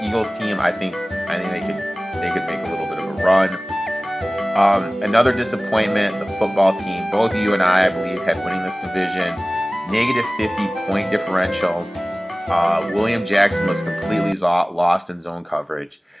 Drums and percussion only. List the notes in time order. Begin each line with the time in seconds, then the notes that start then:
0.07 bodhran
0.24 bodhran
0.42 bodhran
0.59 bodhran
0.76 bodhran
0.93 bodhran
1.10 bodhran
1.27 bodhran
1.44 bodhran
1.62 bodhran
1.79 bodhran
1.96 bodhran
2.13 bodhran
2.31 bodhran
2.48 bodhran
2.66 bodhran
2.83 bodhran
2.99 bodhran
3.17 bodhran
3.35 bodhran
3.52 bodhran
3.69 bodhran
3.86 bodhran
4.04 bodhran
4.21 bodhran
4.38 bodhran
4.56 bodhran
4.73 bodhran
4.90 bodhran
5.07 bodhran
5.24 bodhran
5.34 bodhran
5.76 bodhran
5.84 bodhran
5.93 bodhran
6.10 bodhran
6.27 bodhran
6.79 bodhran
6.88 bodhran
6.96 bodhran
7.13 bodhran
7.31 bodhran
7.39 bodhran
7.48 bodhran
7.82 bodhran
7.91 bodhran
8.00 bodhran
8.17 bodhran
8.34 bodhran
8.43 bodhran
8.50 bodhran
8.68 bodhran
8.85 bodhran
8.94 bodhran
9.03 bodhran
9.20 bodhran
9.29 bodhran
9.37 bodhran
9.89 bodhran
9.98 bodhran
10.06 bodhran
10.23 bodhran
10.41 bodhran
10.50 bodhran
10.58 bodhran
10.92 bodhran
11.01 bodhran
11.10 bodhran
11.27 bodhran
11.44 bodhran
11.53 bodhran
11.61 bodhran
11.95 bodhran
12.04 bodhran
12.13 bodhran
12.30 bodhran
12.47 bodhran
12.56 bodhran
12.65 bodhran
12.82 bodhran
12.98 bodhran
13.07 bodhran
13.16 bodhran
13.33 bodhran
13.42 bodhran
13.51 bodhran
13.60 bodhran
13.68 bodhran
14.02 bodhran
14.10 bodhran
14.19 bodhran